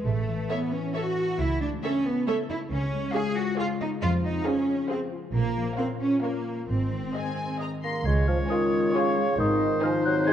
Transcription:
Already playing: E4
0.05 A1 A2 A3
0.28 E3
0.50 B3 E4 A4 C#5 E5
0.73 C#4 C#5
0.94 F#4 A4 C#5 E5
1.17 C#4
1.38 C#2 C#3 E4
1.61 A3 D4
1.83 C#4 E4 A4 C#5 E5
2.05 B3 C#5
2.27 A3 A4 C#5 E5
2.49 C#4 E4
2.71 C#2 C#3 C#4
2.92 G#3
3.14 F4 G#4 C#5 F5
3.36 F#4 C#5
3.58 F4 G#4 C#5 F5
3.79 C#4 D#4
4.01 F2 F3 F4
4.23 C4 D#4
4.45 C#4 G#4 C5 F5
4.67 F5
4.90 C4 G#4 C5 F5
5.12 F4
5.34 A#1 A#2 A#3
5.56 F3
5.77 C4 F4 A#4 C#5 F5
6.00 C#4 C#5
6.22 A#3 A#4 C#5 F5
6.46 C#4
6.68 G#1 G#2 C4
6.91 D#3
7.14 G#4 D#5 G#5
7.37 D#5
7.60 G#4 D#5 A#5
7.83 A#3 D#4 C6 A#6
8.05 C#2 C#3 G#3 C#4 F4 C#5 G#6
8.28 F3 G#3 F6
8.50 D#3 F4 G#4 C#5 G#5 D#6
8.73 F4
8.94 C#3 F4 G#4 C#5 F5 G#5 C#6
9.17 G#3
9.38 G#1 G#2 D#3 C4 D#4 C5 D#5 D#6
9.61 D#3
9.82 F3 D#4 G#4 C5 G#5 F6
10.05 F#3 D#4 F#6
10.27 G#3 D#4 G#4 C5 G#5 G#6

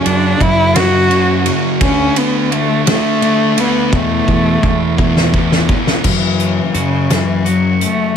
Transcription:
Already playing: F#2 C#3 F#3
0.06 F#2 D4, ride
0.40 F#2 E4, kick, ride
0.74 F#2 C#3 F#3 F#4, snare, ride
1.10 F#2 C#3 F#3, ride
1.45 F#2 C#3 F#3, ride
1.81 D2 D3 A3 C#4 D4, kick, ride
2.16 B3, ride
2.52 A3, ride
2.86 D3 A3 D4, snare, ride
3.21 D3 A3 D4, ride
3.56 D3 A3 B3 D4, ride
3.91 E2 B2 E3, kick
3.96 A3
4.28 E2, kick
4.63 E2, kick
4.97 E2 B2 E3, kick
5.01 A3
5.17 snare
5.32 E2 B2 E3, kick
5.52 snare
5.68 E2 B2 E3, kick
5.87 snare
6.03 F#2 C#3 E3 F#3, kick, crash
6.40 A3, closed hi-hat
6.74 F#2 C#3 F#3 F#4, closed hi-hat
7.09 F#2 C#3 E3 F#3 C#4, snare, closed hi-hat
7.44 F#2 C#3 F#3 F#4, closed hi-hat
7.80 A3 C#4, closed hi-hat

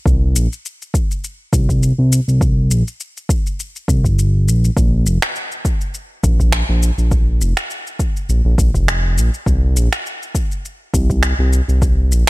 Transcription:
0.06 C2, kick, shaker
0.35 A#1, shaker
0.53 shaker
0.66 shaker
0.82 shaker
0.94 kick, shaker
1.11 shaker
1.24 shaker
1.53 C2, kick, shaker
1.69 kick, shaker
1.83 shaker
1.99 C2
2.12 shaker
2.28 C2, shaker
2.41 kick, shaker
2.71 A#1, shaker
2.88 shaker
3.00 shaker
3.17 shaker
3.29 kick, shaker
3.46 shaker
3.60 shaker
3.76 shaker
3.88 C2, kick, shaker
4.04 G1, kick, shaker
4.19 shaker
4.47 A#1, shaker
4.64 shaker
4.77 A#1, kick, shaker
5.06 F1, shaker
5.22 finger snap, shaker
5.36 shaker
5.52 shaker
5.65 kick, shaker
5.81 shaker
5.94 shaker
6.23 A#1, kick, shaker
6.40 kick, shaker
6.52 finger snap, shaker
6.69 A#1
6.83 shaker
6.98 A#1, shaker
7.11 kick, shaker
7.41 F1, shaker
7.57 finger snap, shaker
7.70 shaker
7.87 shaker
7.99 kick, shaker
8.17 shaker
8.29 A#1, shaker
8.45 A#1
8.58 A#1, kick, shaker
8.74 F1, kick, shaker
8.88 finger snap, shaker
9.17 A#1, shaker
9.34 shaker
9.46 C2, kick, shaker
9.76 A#1, shaker
9.93 finger snap, shaker
10.06 shaker
10.23 shaker
10.35 kick, shaker
10.51 shaker
10.65 shaker
10.94 C2, kick, shaker
11.10 kick, shaker
11.23 finger snap, shaker
11.39 C2
11.53 shaker
11.68 C2, shaker
11.82 kick, shaker
12.12 A#1, shaker

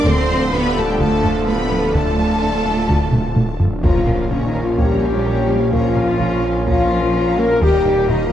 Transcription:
0.05 D1 D2 D3 F3 A3 C4 D4 F4 A4 C5 C6, taiko
0.29 D2 F3
0.53 D2 B3 D4 G4 B4 B5
0.77 D2 A3 A4 A5
0.88 G3 G4 G5
1.00 D2 D3 A3 A4 A5, taiko
1.24 D2 A3, taiko low
1.47 D2 A3 B3 G4 B4 B5
1.71 D2 F3
1.94 D2 D3 A3 F4 A4 A5, taiko
2.18 D2 F3
2.42 D2 D4
2.65 D2 A3
2.89 D2 D3, taiko
3.12 D2 A3, taiko low-mid
3.36 D2 A3, taiko low-mid
3.60 D2 F3, taiko low
3.82 A#1 F3 A#3 C#4 F4 C#5 A#5, taiko, impact
4.07 A#3 A#4 F5, taiko low-mid
4.30 C#3 C#4 F4 C#5 A#5, taiko low-mid
4.47 D#3 D#4
4.54 A#3 A#4 F5
4.62 F3 F4
4.78 G3 A#3 C#4 G4 C#5 A#5, taiko
5.01 A#3 F4 A#4 F5
5.24 C#4 A#4 C#5 A#5
5.48 A#3 C#4 A#4 F5
5.72 F3 A#3 C#4 F4 C#5 A#5, taiko
5.96 A#3 A#4 F5, taiko low-mid
6.20 C#4 F4 C#5 A#5, taiko low-mid
6.44 A#3 A#4 F5
6.67 F3 A#3 C#4 F4 C#5 A#5, taiko
6.91 A#3 F4 A#4 F5
7.14 C#4 A#4 C#5 A#5
7.38 A#3 C#4 A#4 F5
7.61 D#1 D#2 D#3 G3 A#3 D#4 G4 A#4 D#5 A#5, taiko
7.85 A#3 D#4 A#4 G5, taiko low-mid
8.08 D#3 G3 A#3 D#4 D#5 A#5, taiko low-mid
8.25 F3 F4

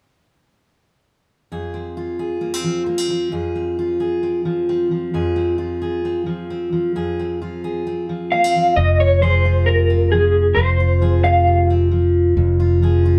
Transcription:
1.52 F2 G#4
1.74 C4
1.97 F4
2.19 G#4
2.41 A#3
2.54 C4
2.64 F3
2.86 A#3
2.98 C4
3.10 F3
3.32 F2 G#4
3.55 C4
3.79 F4
4.00 G#4
4.23 C4
4.45 F3
4.69 C4
4.91 F3
5.14 F2 G#4
5.36 C4
5.58 F4
5.82 G#4
6.05 C4
6.26 F3
6.50 C4
6.73 F3
6.95 F2 G#4
7.19 C4
7.42 F4
7.64 G#4
7.87 C4
8.09 F3
8.32 A#3 F5
8.44 C4
8.56 F3
8.76 F1 F2 D#5
9.00 F4 C#5
9.22 F3 G#4 C5
9.45 F4
9.66 C3 A#4
9.90 C4
10.12 F3 G#4
10.55 F1 F2 C5
10.80 F4
11.01 F3 G#4
11.24 F4 F5
11.47 C3
11.70 C4
11.91 F3
12.37 F1 F2
12.60 F4
12.82 F3 G#4
13.06 F4

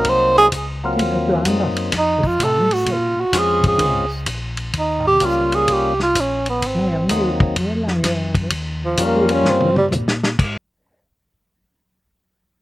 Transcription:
Already playing: F#3 A#3 C4 D#4 A#4
0.05 C2, kick, ride
0.09 C5
0.37 G#4, snare
0.52 C#2, kick, hi-hat pedal, ride
0.84 F#3 A#3 C4 F4
0.99 D#2, kick, ride
1.45 F#2 F#3 A#3 C4 D#4, kick, hi-hat pedal, ride
1.76 ride
1.92 F2, kick, snare, ride
1.98 D#4
2.23 F4, kick
2.39 A2, kick, hi-hat pedal, ride
2.44 A4
2.71 F#4, ride
2.86 A#2, kick, ride
2.92 F4
3.16 A#2 F#4
3.32 F2 G#3 C4 C#4 F4, kick, snare, hi-hat pedal, ride
3.38 G#4
3.64 G#4, kick, ride
3.79 C#2, kick, ride
4.26 A#1, kick, hi-hat pedal, ride
4.57 ride
4.73 D#2, kick, ride
4.79 D#4
5.07 G4
5.20 C#2 G3 A#3 C#4 F4, kick, hi-hat pedal, ride
5.25 F4
5.52 G#4, ride
5.67 C2, kick, ride
5.73 G4
6.00 F4, snare
6.15 A#1, kick, hi-hat pedal, ride
6.20 C#4
6.46 B3, ride
6.62 G#1, kick, ride
6.67 C4
7.09 D#2 F#3 A#3 C4 D#4, kick, hi-hat pedal, ride
7.40 kick
7.56 F2, kick, ride
7.88 snare
8.03 F#2, kick, snare, hi-hat pedal, ride
8.35 kick, ride
8.50 D#2, kick, ride
8.85 F3
8.97 F2 G3 A#3 C#4 F4, kick, hi-hat pedal, ride
9.03 A#3
9.29 C#4, ride
9.43 G2, snare
9.49 C4
9.61 high tom
9.76 G3, high tom
9.91 A#2, floor tom, hi-hat pedal
10.08 snare
10.23 snare
10.39 G#2, kick, crash

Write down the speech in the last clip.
Tänk dig att du andas på framsidan, på vänster framsida. Ner mot mellangärdet, upp mot nyckelbenet.